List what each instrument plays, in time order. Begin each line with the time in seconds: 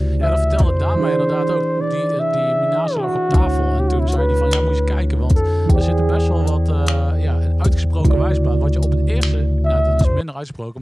Already playing: analog synth bass D2, tine electric piano C#3 D3 E4 F#4 D5
0.23 flugelhorn E5
0.59 analog synth bass F2, kick, closed hi-hat
0.63 flugelhorn C5
0.95 tine electric piano E3 E4
0.99 tine electric piano D4 G#4 C5
1.05 tine electric piano D5
1.81 flugelhorn D5
2.20 flugelhorn E5
3.00 flugelhorn F#4
3.29 tine electric piano D3 D4
3.34 analog synth bass D2, tine electric piano E4 F#4, kick, closed hi-hat
3.40 tine electric piano C#5
3.79 flugelhorn G4
3.89 flugelhorn F#4
4.00 flugelhorn E4
4.09 flugelhorn F#4, closed hi-hat
4.18 flugelhorn B4
4.51 finger snap, closed hi-hat
5.30 analog synth bass F2, kick, closed hi-hat
5.35 flugelhorn A4
5.66 tine electric piano E3 E4 G5, kick, closed hi-hat
5.70 analog synth bass E2, tine electric piano G#4 C5, flugelhorn G#4
5.76 tine electric piano D5
6.47 closed hi-hat
6.87 finger snap, closed hi-hat
7.64 kick, closed hi-hat
8.00 tine electric piano C#3 D3
8.05 analog synth bass D2, tine electric piano E4 F#4, kick, closed hi-hat
8.10 tine electric piano D5
8.83 closed hi-hat
9.21 finger snap, closed hi-hat
9.65 flugelhorn E5
9.99 analog synth bass F2, kick, closed hi-hat
10.05 flugelhorn C5